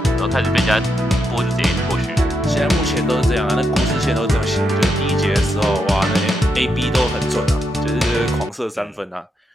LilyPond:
<<
  \new Staff \with { instrumentName = "Analog synth lead" } { \time 4/4 \key d \mixolydian \tempo 4 = 113 e'4. r2 r8 | e'8 d'8 e'4 fis'4 e'4 | a'2. r4 | r1 | }
  \new Staff \with { instrumentName = "Analog synth pad" } { \time 4/4 \key d \mixolydian << { b1 | <d fis'>1 | <d' g'>1 | <d fis' a'>1 | } \\ { <a e'>1~ | <a e'>1~ | <a e'>1 | d'1 | } >> }
  \new Staff \with { instrumentName = "Electric grand piano" } { \time 4/4 \key d \mixolydian <b, b e' a'>8. <b, b e' a'>4 <b, b e' b'>16 r8 <b, b e' a'>8. <b, b e' b'>8 r16 | <d d' e' fis'>8. <d d' e' fis'>4 <d d' e' a'>16 r8 <d d' e' fis'>8. <d d' e' a'>8 r16 | <g, a d' g'>8. <g, a d' g'>4 <g, a d' a'>16 r8 <g, a d' g'>8. <g, a d' a'>8 r16 | <d d' fis' a'>8. <d d' fis' a'>4 <d d' fis' b'>16 r8 <d d' fis' a'>8. <d d' fis' b'>8 r16 | }
  \new Staff \with { instrumentName = "Picked electric bass" } { \clef bass \time 4/4 \key d \mixolydian b,,8 fis,,8 b,,8 b,,8 b,,8 b,,8 fis,,8 b,,8 | d,8 a,,8 d,8 d,8 d,8 d,8 a,,8 d,8 | g,,8 g,8 g,,8 g,,8 r8 d,8 g,,8 g,8 | d,8 a,,8 d,8 d,8 d,8 d,8 a,,8 d,8 | }
  \new DrumStaff \with { instrumentName = "Drums" } \drummode { \time 4/4 <hh bd>16 hh16 hh16 hh16 <hh bd sn>16 hh16 hh16 hh16 <hh bd sn>16 hh16 hh16 hh16 <hh bd sn>16 hh16 hh16 hh16 | <hh bd>16 hh16 hh16 hh16 <hh bd sn>16 hh16 hh16 hh16 <hh bd>16 hh16 hh16 hh16 <hh bd sn>16 hh16 hh16 hh16 | <hh bd>16 hh16 hh16 hh16 <hh bd sn>16 hh16 hh16 hh16 <hh bd sn>16 hh16 <hh sn>16 hh16 <hh bd sn>16 <hh sn>16 <hh sn>16 <hh sn>16 | <hh bd>16 hh8 hh16 <hh bd sn>16 hh16 hh16 hh16 <hh bd>16 hh16 hh16 hh16 <hh bd sn>16 hh16 hh16 hh16 | }
>>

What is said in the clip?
然后开始被人家一波就直接过去了。现在目前都是这样啊，那故事线都是这么写的，就是第一节的时候，哇，那 A A B 都很准啊，就是狂射三分啊，